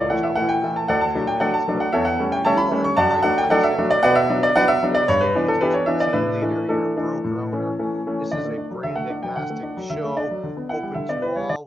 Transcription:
Already playing: D5
0.10 E3 A3 E4 F#5
0.23 E5
0.35 E3 A3 E4 F#5
0.49 G5
0.63 E3 A3 E4
0.76 A5
0.88 D2 A4 D5 F#5
1.01 A5
1.15 F#3 A3 D4
1.27 G5
1.40 F#3 A3 D4 A4 D5 F#5
1.54 A5
1.68 F#3 A3 D4
1.80 F#5
1.93 E2 A4 C#5 E5
2.05 F#5
2.19 G3 A3 C#4
2.32 G5
2.45 G3 A3 C#4 C#5 E5 A5
2.58 B5
2.71 G3 A3 C#4
2.84 C#6
2.97 F#2 D5 F#5 A5
3.11 A5
3.23 F#3 A3 D4 F#5
3.38 G5
3.50 F#3 A3 D4 A4 D5 F#5
3.63 E5
3.78 F#3 A3 D4
3.90 D5
4.03 B2 B4 D5 F#5
4.15 E5
4.29 F#3 B3 D4
4.43 D5
4.56 F#3 B3 D4 B4 D5 F#5
4.68 E5
4.83 F#3 B3 D4
4.95 D5
5.08 G2 C#5
5.21 B4
5.35 E3 B3 D4
5.48 A4
5.61 E3 B3 D4 E4 G4 B4
5.74 C#5
5.86 E3 B3 D4 E5
6.00 D5
6.13 A2 D4 E4 B4
6.42 E3 A3 D4
6.69 E3 A3 D4 E4 A4
6.97 E3 A3 D4
7.24 A2
7.52 E3 A3 C#4
7.79 E3 A3 C#4
8.06 E3 A3 C#4
8.31 D3 D5
8.45 A3
8.58 D4
8.71 F#3
8.83 D3 E5
8.96 A3 F#5
9.10 D4
9.23 F#3 G5
9.36 D3 F#5
9.50 A3
9.63 D4
9.77 F#3
9.90 D3 E5
10.04 A3
10.17 D4 D5
10.31 F#3
10.44 D3
10.57 B3
10.69 E4 F#5
10.83 G3
10.94 D3 E5
11.09 B3 D5
11.22 E4 B4
11.36 G3 C#5
11.49 D3 D5

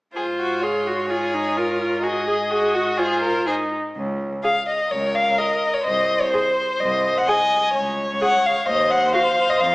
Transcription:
0.14 G#2 F4 G#4 C5
0.39 F#4
0.61 F4 G#4 C#5
0.87 F#4
1.10 F4 G#4
1.34 D#4
1.57 F4 A#4
1.81 F4
2.03 F#4 G#4 D#5
2.27 G#4
2.51 F#4 G#4
2.75 F#4
2.97 F4 G#4 C5
3.21 A#4
3.46 D#4 G#4 C5
3.96 C#2
4.44 G#4 F5
4.68 D#5
4.91 C#2 A#4 C#5
5.15 F5
5.38 A#4 D#5
5.74 C#5
5.85 C2 C5 D#5
6.21 C#5
6.32 G#4 C5
6.80 C2 D#5
7.18 F#5
7.27 G#4 D#5 G#5
7.74 C#2 C#5
8.21 G#4 F#5
8.45 F5
8.66 D#2 C5 D#5
8.91 F#5
9.14 F#4 F5
9.50 D#5
9.60 F2 F5

